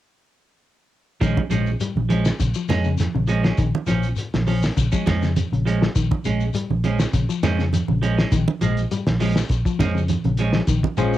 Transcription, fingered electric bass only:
1.21 A#1
1.50 A#1
1.96 A#1
2.40 A#1
2.69 F2
3.16 A#1
3.58 A#1
3.88 A#1
4.34 A#1
4.77 A#1
5.06 F2
5.52 A#1
5.96 A#1
6.25 A#1
6.70 A#1
7.14 A#1
7.43 F2
7.88 A#1
8.32 A#1
8.61 A#1
9.07 A#1
9.50 A#1
9.79 F2
10.25 A#1
10.67 A#1
10.97 A#1

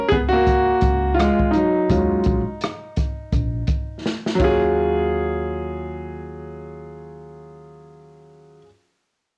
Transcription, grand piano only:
0.09 B3 G#4
0.29 A#3 F#4
1.14 F4
1.19 G#3
1.51 D#4
1.55 F#3
1.89 F#3 G#3 C#4 F4
4.35 F#3 C#4
4.41 F4 G#4

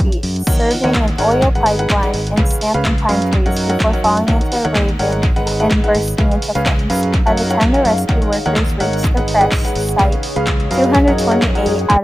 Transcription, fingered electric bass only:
0.23 F#2
0.47 D#2
0.84 D#2
1.18 G#1
1.55 G#1
2.14 G#1
2.37 C#2
2.74 C#2
3.09 F#2
3.46 F#2
3.80 F#2
4.04 F#2
4.28 D#2
4.65 D#2
4.99 G#1
5.36 G#1
5.95 G#1
6.18 C#2
6.55 C#2
6.90 F#2
7.27 F#2
7.61 F#2
7.85 F#2
8.09 D#2
8.46 D#2
8.80 G#1
9.17 G#1
9.76 G#1
9.99 C#2
10.36 C#2
10.71 F#2
11.08 F#2
11.66 F#2
11.90 D#2

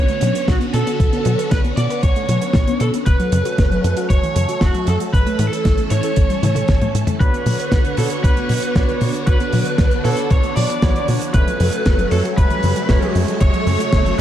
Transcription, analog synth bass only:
0.22 B2
0.48 B1
0.74 B2
1.00 B1
1.26 B2
1.51 B1
1.77 B2
2.03 B1
2.29 B2
2.55 B1
2.81 B2
3.07 F#1
3.32 F#2
3.58 F#1
3.84 F#2
4.10 F#1
4.36 F#2
4.62 F#1
4.88 F#2
5.13 A1
5.39 A2
5.65 A1
5.91 A2
6.17 A1
6.43 A2
6.69 A1
6.95 A2
7.20 B1
7.46 B2
7.72 B1
7.98 B2
8.24 B1
8.50 B2
8.76 B1
9.02 B2
9.27 B1
9.53 B2
9.79 B1
10.05 B2
10.31 B1
10.57 B2
10.82 B1
11.09 B2
11.34 F#1
11.60 F#2
11.86 F#1
12.12 F#2
12.38 F#1
12.64 F#2
12.89 F#1
13.16 F#2
13.41 F#1
13.67 F#2
13.93 F#1

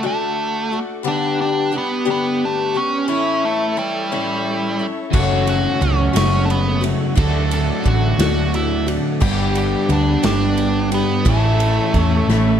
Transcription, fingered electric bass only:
5.14 F#1
5.81 C#2
6.15 F#1
7.18 D2
7.86 A1
8.18 D2
9.22 G1
9.89 D2
10.24 G1
11.26 A1
11.94 E2
12.27 A1

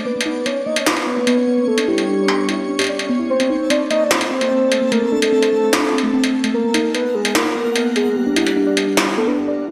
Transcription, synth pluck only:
0.05 A#3
0.15 B3
0.26 D#4
0.46 B3
0.66 A#3
0.76 B3
0.86 D#4
1.07 B3
1.17 A#3
1.27 B3
1.37 B4
1.47 B3
1.57 A#3
1.68 B3
1.78 D4
1.88 E4
2.08 D4
2.28 B3
2.39 D4
2.49 E4
2.69 D4
2.79 G4
2.89 D5
2.99 D5
3.09 B3
3.19 E4
3.30 A#3
3.40 C4
3.50 D#4
3.70 C4
3.80 C5
3.90 A#3
4.01 C4
4.11 D#4
4.31 C4
4.41 A#3
4.51 C4
4.72 C4
4.82 A#3
4.92 A3
5.02 C4
5.12 D4
5.32 C4
5.42 C5
5.53 A3
5.63 C4
5.73 D4
5.93 C4
6.03 A3
6.13 C4
6.34 C4
6.44 A3
6.54 A#3
6.64 B3
6.74 D#4
6.95 B3
7.05 B4
7.15 A#3
7.25 B3
7.35 D#4
7.55 B3
7.65 A#3
7.76 B3
7.96 B3
8.06 A#3
8.16 B3
8.26 D4
8.36 E4
8.57 D4
8.67 D5
8.77 B3
8.87 D4
8.97 E4
9.17 B3
9.28 D4
9.38 G4
9.48 D5
9.58 D5
9.68 E4

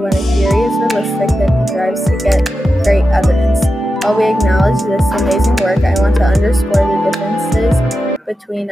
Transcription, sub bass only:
0.12 B1
1.29 B1
1.48 B2
2.07 B1
2.27 B1
2.65 F#2
2.85 B1
3.24 C2
4.41 C2
4.60 C3
5.19 C2
5.38 C2
5.77 E2
5.97 B1
7.52 B1
7.72 B2

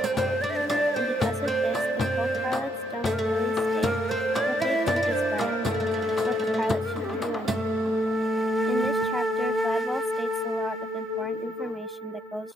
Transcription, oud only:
0.04 C4
0.18 C4
0.44 D4
0.70 D4
0.96 C4
1.21 A3
1.48 C4
2.00 C4
2.35 A#3
3.06 A3
3.19 A3
3.84 A#3
4.11 C4
4.36 D4
4.62 E4
4.88 D4
4.96 E4
5.03 D4
5.41 A#3
5.66 A3
5.74 A3
5.80 A3
5.87 A3
5.94 A3
6.02 A3
6.09 A3
6.17 A3
6.25 A3
6.32 A3
6.39 A3
6.47 A3
6.54 A3
6.62 A3
6.70 A3
7.48 A3

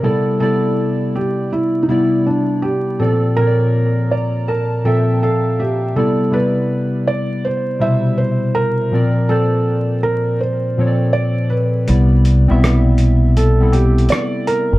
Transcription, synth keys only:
0.02 C3 G3 B3 E4 D5
0.40 C3 G3 B3 E4 D5
1.88 C3 G3 B3 E4 D5
2.99 A#2 F3 C4 A4 D5
3.38 A#2 F3 C4 A#4 C#5
3.47 D5
4.12 A#5
4.48 A5
4.84 A#2 F3 C4 A4 E5 G5
5.23 F5
5.59 E5
5.96 C3 G3 B3 E4 D5
6.31 C3 G3 B3 E4 D5
7.79 B2 C3 G3 E4 C5
8.91 A#2 F3 C4 A#4 D5
9.28 A#2 F3 C4 C5 D5
10.77 A#2 F3 C4 A4 C#5
10.87 D5
11.87 C3 G3 B3 E4 D5
12.48 G3 B3 C4 E4 E5
13.60 G3 B3 C4 E4 A4

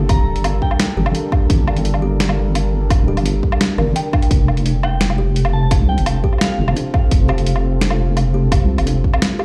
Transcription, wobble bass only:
Already playing: G1
0.18 D1
0.35 G1
0.97 G1
1.50 G1
2.99 D1
3.17 G1
3.78 G1
4.31 F1
5.80 C2
5.98 F1
6.59 F1
7.11 F1
8.61 C2
8.78 F1

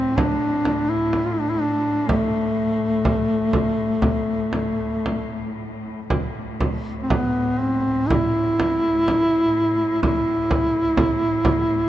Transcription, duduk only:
Already playing: C4
0.17 D4
0.89 E4
1.25 F4
1.32 E4
1.40 D4
1.50 E4
1.61 D4
2.08 A3
7.03 C4
7.12 B3
7.60 C4
8.08 E4
10.02 E4

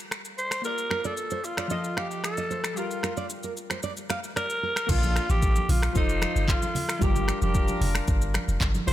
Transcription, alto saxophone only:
0.38 C5
0.65 A#4
1.05 A4
1.45 F4
1.98 G4
2.24 A4
2.78 F4
4.37 A#4
4.90 F4
5.30 G4
5.70 F4
5.97 D#4
6.49 F4
7.02 G4
7.43 G4
8.88 C5

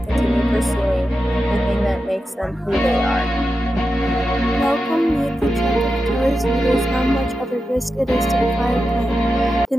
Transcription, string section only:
0.09 F#3 A#3 B3 C#4 D#4
1.09 F#3 A#3 B3 C#4 D#4
2.72 A#2 F#3 A#3 C#4 F4 F#4
3.75 A#2 F#3 A#3 C#4 F4 F#4
5.42 F3 G#3 A#3 C#4 F4
6.43 F3 G#3 A#3 C#4 F4
8.07 F3 G#3 A#3 C#4 F4
9.07 F3 G#3 A#3 C#4 F4

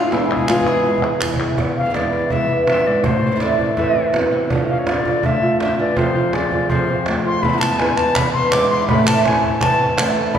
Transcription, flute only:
Already playing: F4
0.11 G#4
0.18 F4
0.26 G#4
1.77 F5
1.95 D5
2.31 E5
2.67 E5
2.87 D5
3.05 C5
3.41 D5
3.77 E5
4.70 F5
4.79 C#5
4.89 D5
5.26 E5
5.61 E5
5.79 D5
5.97 C5
6.35 D5
6.70 C5
7.26 C6
7.42 B5
7.60 A5
7.79 G#5
7.96 A5
8.15 B5
8.33 C6
8.52 D6
8.70 C6
8.88 B5
9.06 A5
9.25 G#5
9.60 A5
10.34 B5

